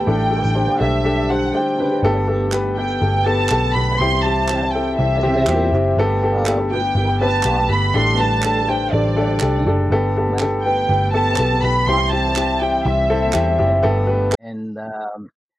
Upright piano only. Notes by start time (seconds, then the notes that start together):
0.06 A2 D4 G4 A4
0.30 D4 G4 A4
0.55 D4 G4 C5
0.79 D4 G4 A4
1.04 D4 G4 A4
1.30 D4 G4 C5
1.54 D4 G4 C5
1.78 D4 G4 B4
2.04 G2 B3 G4 A4
2.27 B3 G4 A4
2.53 B3 G4 B4
2.78 B3 G4 B4
3.01 B3 G4 A4
3.26 B3 G4 A4
3.51 B3 G4 A4
3.75 B3 G4 B4
4.00 C3 C4 E4 G4
4.25 C4 E4 G4
4.50 C4 E4 G4
4.74 C4 E4 A4
4.99 C4 E4 G4
5.23 C4 E4 G4
5.48 C4 E4 G4
5.73 C4 E4 G4
5.98 G2 B3 G4 A4
6.22 B3 G4 A4
6.47 B3 G4 A4
6.73 B3 G4 B4
6.97 B3 G4 B4
7.21 B3 G4 B4
7.45 B3 G4 B4
7.69 B3 G4 B4
7.94 A2 D4 G4 A4
8.19 D4 G4 B4
8.44 D4 G4 A4
8.68 D4 G4 C5
8.93 D4 G4 A4
9.16 D4 G4 A4
9.41 D4 G4 A4
9.67 D4 G4 A4
9.92 G2 B3 G4 A4
10.17 B3 G4 A4
10.40 B3 G4 A4
10.65 B3 G4 B4
10.89 B3 G4 B4
11.13 B3 G4 A4
11.39 B3 G4 A4
11.63 B3 G4 B4
11.88 C3 C4 E4 G4
12.12 C4 E4 G4
12.36 C4 E4 G4
12.61 C4 E4 G4
12.85 C4 E4 G4
13.10 C4 E4 A4
13.33 C4 E4 G4
13.58 C4 E4 G4
13.83 G2 B3 G4 A4
14.07 B3 G4 B4
14.32 B3 G4 A4